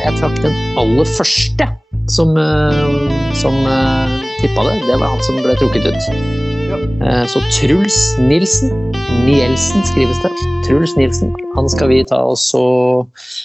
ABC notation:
X:1
M:4/4
L:1/16
Q:"Swing 16ths" 1/4=80
K:Am
V:1 name="Overdriven electric guitar"
G2 A4 z8 D2 | E D E G E G A G A c A c d c d e | A4 z2 G A8 G- | G E2 F F12 |]
V:2 name="Tine electric piano"
[E,A,CE]6 z8 [E,A,CE]2 | [E,A,CE]6 z8 [E,A,CE]2 | [E,A,CD]6 z8 [E,A,CE]2 | [F,A,CE]6 z8 [F,A,CE]2 |]
V:3 name="Fingered electric bass" clef=bass
A,,,4 A,,,2 z A,,,2 z A,,,2 z ^G,,,3 | A,,,4 A,,,2 z A,,,2 z A,,,2 z ^G,,,3 | A,,,4 A,,,2 z A,,,2 z A,,,2 z ^G,,,3 | F,,,4 F,,,2 z F,,,2 z F,,,2 z E,,,3 |]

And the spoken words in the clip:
Jeg trakk den aller første som, eh, som eh, tippa det. Det var han som ble trukket ut. Ja. Eh, Så Truls Nilsen Nielsen skrives det. Truls Nielsen. Han skal vi ta oss og